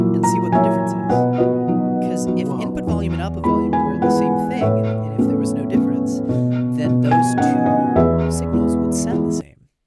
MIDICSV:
0, 0, Header, 1, 2, 480
1, 0, Start_track
1, 0, Key_signature, 4, "major"
1, 0, Tempo, 567644
1, 934, Time_signature, 3, 2, 24, 8
1, 1420, Tempo, 592885
1, 2860, Tempo, 575816
1, 4300, Tempo, 553506
1, 6700, Tempo, 591133
1, 7883, End_track
2, 0, Start_track
2, 0, Title_t, "Felt piano"
2, 0, Program_c, 0, 0
2, 0, Control_c, 0, 64, 127
2, 0, Note_on_c, 0, 46, 47
2, 0, Note_on_c, 0, 54, 38
2, 0, Note_on_c, 0, 58, 32
2, 0, Note_on_c, 0, 64, 43
2, 199, Note_on_c, 0, 82, 69
2, 429, Note_off_c, 0, 82, 0
2, 430, Note_off_c, 0, 54, 0
2, 436, Note_off_c, 0, 64, 0
2, 437, Note_off_c, 0, 58, 0
2, 443, Note_on_c, 0, 54, 33
2, 444, Note_on_c, 0, 80, 69
2, 448, Note_on_c, 0, 64, 35
2, 450, Note_on_c, 0, 58, 30
2, 463, Note_on_c, 0, 73, 47
2, 464, Note_on_c, 0, 76, 53
2, 895, Note_off_c, 0, 80, 0
2, 901, Note_off_c, 0, 46, 0
2, 905, Note_off_c, 0, 73, 0
2, 905, Note_off_c, 0, 76, 0
2, 914, Note_off_c, 0, 54, 0
2, 916, Note_off_c, 0, 64, 0
2, 917, Note_off_c, 0, 58, 0
2, 926, Note_on_c, 0, 78, 62
2, 931, Note_on_c, 0, 47, 45
2, 942, Note_on_c, 0, 71, 46
2, 944, Control_c, 0, 64, 0
2, 945, Note_on_c, 0, 75, 45
2, 1107, Control_c, 0, 64, 127
2, 1157, Note_off_c, 0, 75, 0
2, 1170, Note_on_c, 0, 75, 48
2, 1174, Note_off_c, 0, 71, 0
2, 1179, Note_off_c, 0, 78, 0
2, 1184, Note_on_c, 0, 66, 36
2, 1187, Note_on_c, 0, 71, 38
2, 1414, Note_on_c, 0, 54, 32
2, 1419, Note_on_c, 0, 59, 30
2, 1425, Note_on_c, 0, 63, 35
2, 1861, Note_off_c, 0, 75, 0
2, 1867, Note_off_c, 0, 66, 0
2, 1868, Note_off_c, 0, 71, 0
2, 1878, Note_off_c, 0, 54, 0
2, 1881, Note_off_c, 0, 59, 0
2, 1884, Note_off_c, 0, 63, 0
2, 1896, Note_on_c, 0, 59, 28
2, 1898, Note_on_c, 0, 54, 28
2, 1905, Note_on_c, 0, 63, 33
2, 2344, Note_off_c, 0, 47, 0
2, 2364, Note_off_c, 0, 59, 0
2, 2365, Note_off_c, 0, 54, 0
2, 2368, Note_off_c, 0, 63, 0
2, 2383, Note_on_c, 0, 40, 36
2, 2387, Control_c, 0, 64, 0
2, 2548, Control_c, 0, 64, 127
2, 2843, Note_on_c, 0, 83, 56
2, 2853, Note_on_c, 0, 56, 31
2, 2857, Note_on_c, 0, 59, 28
2, 2860, Note_on_c, 0, 64, 33
2, 3086, Note_on_c, 0, 80, 61
2, 3102, Note_off_c, 0, 83, 0
2, 3323, Note_off_c, 0, 56, 0
2, 3325, Note_off_c, 0, 59, 0
2, 3327, Note_off_c, 0, 64, 0
2, 3328, Note_on_c, 0, 78, 61
2, 3335, Note_on_c, 0, 56, 29
2, 3339, Note_on_c, 0, 59, 29
2, 3340, Note_off_c, 0, 80, 0
2, 3342, Note_on_c, 0, 71, 43
2, 3343, Note_on_c, 0, 64, 32
2, 3788, Note_off_c, 0, 71, 0
2, 3791, Note_off_c, 0, 40, 0
2, 3804, Note_off_c, 0, 56, 0
2, 3806, Note_off_c, 0, 59, 0
2, 3808, Note_off_c, 0, 64, 0
2, 3820, Note_on_c, 0, 76, 50
2, 3822, Note_on_c, 0, 45, 42
2, 3829, Note_off_c, 0, 78, 0
2, 3829, Note_on_c, 0, 71, 38
2, 3832, Control_c, 0, 64, 0
2, 3832, Note_on_c, 0, 73, 38
2, 3990, Control_c, 0, 64, 127
2, 4298, Note_on_c, 0, 57, 38
2, 4300, Note_on_c, 0, 59, 35
2, 4303, Note_on_c, 0, 61, 39
2, 4745, Note_off_c, 0, 76, 0
2, 4750, Note_off_c, 0, 71, 0
2, 4752, Note_off_c, 0, 73, 0
2, 4763, Note_off_c, 0, 57, 0
2, 4764, Note_off_c, 0, 59, 0
2, 4768, Note_off_c, 0, 61, 0
2, 4776, Note_on_c, 0, 57, 32
2, 4777, Note_on_c, 0, 59, 35
2, 4782, Note_on_c, 0, 61, 39
2, 5223, Note_off_c, 0, 45, 0
2, 5241, Note_off_c, 0, 57, 0
2, 5241, Note_off_c, 0, 59, 0
2, 5244, Note_off_c, 0, 61, 0
2, 5257, Note_on_c, 0, 47, 50
2, 5270, Control_c, 0, 64, 0
2, 5431, Control_c, 0, 64, 127
2, 5724, Note_off_c, 0, 47, 0
2, 5737, Note_on_c, 0, 47, 56
2, 5750, Control_c, 0, 64, 0
2, 5886, Control_c, 0, 64, 127
2, 5972, Note_on_c, 0, 80, 82
2, 6200, Note_on_c, 0, 78, 75
2, 6214, Note_on_c, 0, 59, 39
2, 6218, Note_on_c, 0, 61, 39
2, 6219, Note_off_c, 0, 80, 0
2, 6224, Note_on_c, 0, 63, 45
2, 6445, Note_on_c, 0, 75, 60
2, 6452, Note_off_c, 0, 78, 0
2, 6670, Note_off_c, 0, 47, 0
2, 6678, Note_off_c, 0, 75, 0
2, 6684, Note_off_c, 0, 59, 0
2, 6686, Note_off_c, 0, 61, 0
2, 6690, Note_off_c, 0, 63, 0
2, 6701, Note_on_c, 0, 40, 49
2, 6705, Note_on_c, 0, 76, 66
2, 6712, Control_c, 0, 64, 0
2, 6717, Note_on_c, 0, 68, 44
2, 6717, Note_on_c, 0, 71, 45
2, 6870, Control_c, 0, 64, 127
2, 7167, Note_on_c, 0, 56, 34
2, 7169, Note_on_c, 0, 59, 31
2, 7176, Note_on_c, 0, 64, 38
2, 7624, Note_off_c, 0, 76, 0
2, 7630, Note_off_c, 0, 68, 0
2, 7630, Note_off_c, 0, 71, 0
2, 7632, Note_off_c, 0, 56, 0
2, 7638, Note_off_c, 0, 59, 0
2, 7639, Note_off_c, 0, 64, 0
2, 7644, Note_on_c, 0, 56, 27
2, 7652, Note_on_c, 0, 59, 27
2, 7652, Note_on_c, 0, 64, 32
2, 7883, Note_off_c, 0, 40, 0
2, 7883, Note_off_c, 0, 56, 0
2, 7883, Note_off_c, 0, 59, 0
2, 7883, Note_off_c, 0, 64, 0
2, 7883, End_track
0, 0, End_of_file